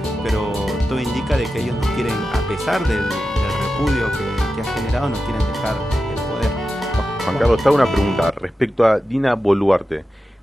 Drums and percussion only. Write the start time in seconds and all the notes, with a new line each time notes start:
0.04 closed hi-hat, low conga, shekere
0.29 kick, cross-stick, low agogo, shekere
0.43 low conga
0.54 closed hi-hat, shekere
0.68 cross-stick, low agogo
0.80 kick, shekere
1.04 closed hi-hat, low conga, low agogo, shekere
1.19 high conga
1.32 kick, shekere
1.45 cross-stick, high conga, low agogo
1.57 closed hi-hat, high conga, shekere
1.71 high conga
1.82 kick, cross-stick, low agogo, shekere
1.97 high conga
2.08 closed hi-hat, low conga, shekere
2.22 low conga
2.34 kick, cross-stick, low agogo, shekere
2.60 closed hi-hat, shekere
2.72 cross-stick, low agogo
2.85 kick, shekere
3.11 cross-stick, closed hi-hat, low agogo, shekere
3.24 high conga
3.36 kick, shekere
3.49 cross-stick, high conga, low agogo
3.61 closed hi-hat, high conga, shekere
3.75 high conga
3.87 kick, cross-stick, low agogo, shekere
4.01 high conga
4.13 closed hi-hat, low conga, shekere
4.38 kick, cross-stick, low agogo, shekere
4.63 closed hi-hat, shekere
4.76 cross-stick, low agogo
4.89 kick, shekere
5.14 closed hi-hat, low conga, low agogo, shekere
5.28 high conga
5.40 kick, shekere
5.53 cross-stick, high conga, low agogo
5.65 closed hi-hat, high conga, shekere
5.80 high conga
5.90 kick, cross-stick, low agogo, shekere
6.06 high conga
6.16 closed hi-hat, low conga, shekere
6.43 kick, cross-stick, low agogo, shekere
6.68 closed hi-hat, shekere
6.82 cross-stick, low agogo
6.94 kick, shekere
7.19 cross-stick, closed hi-hat, low conga, low agogo, shekere
7.33 high conga
7.45 kick, shekere
7.58 cross-stick, low agogo
7.70 closed hi-hat, high conga, shekere
7.84 high conga
7.94 kick, cross-stick, low agogo, shekere
8.11 high conga
8.22 closed hi-hat, low conga, shekere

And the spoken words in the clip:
pero todo indica de que ellos no quieren, a pesar del, del repudio que, que ha generado, no quieren dejar el poder. Juan- Carlos, hago una pregunta respecto a Dina Boluarte.